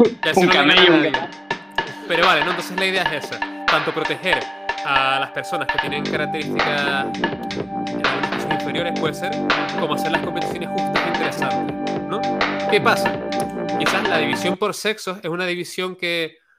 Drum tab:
HH |x--xx---x---x-x-|x--xx---x---x-x-|x--xx---x---x-x-|x--xx-----------|
CP |--------x-------|--------x--x----|--------x-------|----------------|
SD |--r--r---r--r---|r--r---r--r---r-|-r---r--r---r--r|---r--r-------rr|
BD |o--o---------o--|o--o----------o-|o--o---------o--|o--o------------|

HH |--x---x---x---x-|--x---x---x---x-|--x---x---x---x-|--x---x---x---x-|
CP |--------x-------|--------x--x----|--------x-------|--------x--x----|
SD |-----------r---r|----------r--r--|-----------r---r|----------r--r--|
BD |o--o------------|o--o------------|o--o------------|o--o------------|

HH |--x---x---x---x-|--x---x---x---x-|
CP |--------x-------|--------x--x----|
SD |-----------r---r|----------r--r--|
BD |o--o------------|o--o------------|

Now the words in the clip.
que así Un no camello, un guepardo. Pero vale, ¿no? Entonces la idea es esa. Tanto proteger a las personas que tienen características, en algunos casos inferiores, puede ser, como hacer las competiciones justas e interesantes, ¿no? ¿Qué pasa? Quizás la división por sexos es una división que